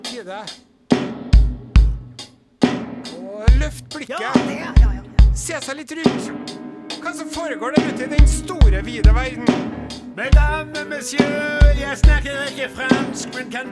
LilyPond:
\new DrumStaff \with { instrumentName = "Drums" } \drummode { \time 4/4 \tempo 4 = 70 hh8 hh8 <hh sn>8 <hh bd>8 <hh bd>8 hh8 <hh sn>8 hh8 | <hh bd>8 hh8 <hh sn>8 <hh bd>8 <hh bd>8 hh8 <hh sn>8 hh8 | hh8 hh8 <hh sn>8 <hh bd>8 <hh bd>8 <hh bd>16 hh16 <hh sn>8 hh8 | <hh bd>8 hh8 <hh sn>8 <hh bd>8 <hh bd>8 hh8 <hh sn>8 hh8 | }